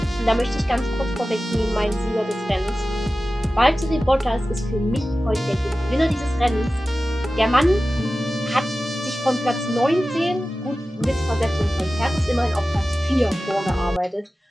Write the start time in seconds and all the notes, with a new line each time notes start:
Already playing: F3 G3 A#3 D4 F4 G4 A#4
0.02 G1, kick, closed hi-hat
0.40 G4, closed hi-hat
0.59 G1, kick
0.78 A#4, closed hi-hat
1.16 A#4, cross-stick, closed hi-hat
1.52 F#1 A#2 F#3 G#3 F4, kick, closed hi-hat
1.57 G#4 A#4
1.86 G4
1.92 G#4, closed hi-hat
2.31 closed hi-hat
2.49 F#1, kick
2.68 cross-stick, closed hi-hat
3.06 F#1, kick, closed hi-hat
3.44 F#1, kick, closed hi-hat
3.82 closed hi-hat
4.01 F#1, kick
4.20 cross-stick, closed hi-hat
4.57 closed hi-hat
4.93 C2 C3 A#3 C4 D#4, kick, closed hi-hat
4.98 D#4 A#4
5.35 C3 F4, closed hi-hat
5.53 C2, kick
5.72 cross-stick, closed hi-hat
6.10 C2 F4, kick, closed hi-hat
6.42 F#4
6.48 G4, closed hi-hat
6.67 C2, kick
6.86 A#4, closed hi-hat
7.24 A#1 C5, cross-stick, closed hi-hat
7.62 C2 D5, closed hi-hat
7.97 A#2 A3 D4
8.02 D4 C5
9.92 D#5
10.01 D5
10.10 C5
10.19 D5
11.01 D#2 D3 D#3 A#4, kick, closed hi-hat, crash
11.05 F4 G4 C5
11.43 D5, closed hi-hat
11.61 D#2, kick
11.80 D#5, snare, closed hi-hat
12.18 D#2, kick, closed hi-hat
12.55 D5, closed hi-hat
12.74 D#2, kick
12.93 closed hi-hat
13.32 C#5, snare, closed hi-hat
13.51 cross-stick
13.66 F#1 F#3 F4, kick, closed hi-hat
13.72 G#4 A#4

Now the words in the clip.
und da möchte ich ganz kurz vorwegnehmen, mein Sieger des Rennens. Valtteri Bottas ist für mich heute der Gewinner dieses Rennens. Der Mann hat sich von Platz 19, gut mit Versetzung von Paris, immerhin auf Platz 4 vorgearbeitet.